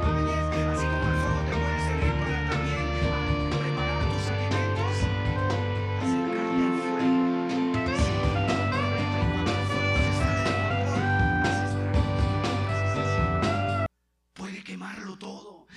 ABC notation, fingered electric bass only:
X:1
M:4/4
L:1/8
Q:1/4=121
K:Gmix
V:1 name="Fingered electric bass" clef=bass
_E,, E,, E,, E,, E,, E,, E,, E,, | D,, D,, D,, D,, D,, D,, D, D,, | G,,, G,,, G,,, G,,, G,,, G,,, G,,, G,,, | z8 |
G,,, G,,, G,,, G,,, G,,, F,, G,,, G,,, | G,,, G,,, G,,, G,,, G,,, F,, G,,, G,,, | G,,, G,,, G,,, G,,, G,,, F,, G,,, G,,, |]